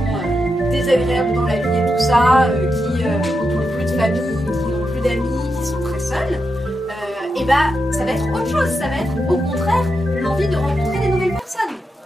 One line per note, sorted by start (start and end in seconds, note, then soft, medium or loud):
0.00 0.10 G1 medium
0.00 0.10 G2 medium
0.00 0.14 C4 medium
0.06 0.21 E5 medium
0.23 0.45 A1 medium
0.23 0.46 A2 medium
0.23 1.45 F4 medium
0.23 0.46 F5 medium
0.59 0.81 A#1 medium
0.59 0.81 A#2 medium
0.59 0.81 D5 medium
0.94 1.16 C2 medium
0.94 1.16 C3 medium
0.94 1.09 E5 medium
1.11 1.33 F5 medium
1.29 1.51 D2 medium
1.29 1.51 D3 medium
1.47 1.62 D5 medium
1.64 1.86 F2 medium
1.64 1.86 F3 medium
1.64 2.85 A4 medium
1.64 2.25 F5 medium
1.99 2.14 D2 medium
1.99 2.14 D3 medium
2.16 2.32 E2 medium
2.16 2.32 E3 medium
2.34 2.49 F2 medium
2.34 2.50 F3 medium
2.34 2.95 C5 medium
2.52 2.74 D2 medium
2.52 2.74 D3 medium
2.87 3.03 E2 medium
2.87 3.02 E3 medium
3.05 3.27 F2 medium
3.05 3.27 F3 medium
3.05 3.20 D4 medium
3.05 4.28 D5 medium
3.22 3.38 E4 medium
3.40 3.63 D2 medium
3.40 3.63 D3 medium
3.40 3.56 F4 medium
3.58 4.35 G4 medium
3.75 3.91 E2 medium
3.75 3.91 E3 medium
3.94 4.16 F2 medium
3.94 4.16 F3 medium
4.30 4.46 D2 medium
4.30 4.46 D3 medium
4.48 6.66 C2 medium
4.48 6.66 C3 medium
4.48 4.63 E4 medium
4.48 6.66 C5 medium
4.66 4.82 F4 medium
4.84 5.00 G4 medium
5.03 5.18 F4 medium
5.21 5.37 E4 medium
5.39 5.55 D4 medium
5.58 5.73 E4 medium
5.75 5.91 F4 medium
5.93 6.56 G4 medium
6.65 6.88 A4 soft
7.02 7.17 G4 medium
7.20 7.36 F4 medium
7.38 8.00 C2 medium
7.38 8.00 C3 medium
7.38 8.61 E4 medium
7.74 7.90 C5 medium
7.93 8.08 D5 medium
8.11 8.33 D2 medium
8.11 8.33 D3 medium
8.11 8.26 E5 medium
8.29 8.51 C5 medium
8.47 8.69 E2 medium
8.47 8.69 E3 soft
8.65 8.80 D5 medium
8.82 8.97 C2 medium
8.82 8.97 C3 medium
8.82 9.43 C4 medium
8.82 9.04 E5 medium
9.00 9.15 D2 medium
9.00 9.15 D3 medium
9.17 9.32 E2 medium
9.17 9.33 E3 medium
9.17 9.39 C5 medium
9.35 9.51 F2 medium
9.35 9.50 F3 medium
9.53 10.14 E2 medium
9.53 10.14 E3 medium
9.53 11.35 G4 medium
9.53 9.68 D5 medium
9.71 9.93 E5 medium
10.06 10.21 C5 medium
10.24 10.85 D2 medium
10.24 10.85 D3 medium
10.24 10.39 D5 medium
10.42 10.64 E5 medium
10.77 10.92 F5 medium
10.94 11.16 B1 medium
10.94 11.16 B2 medium
10.94 11.16 G5 medium
11.29 11.39 C2 medium
11.29 11.39 C3 medium
11.29 11.39 F5 medium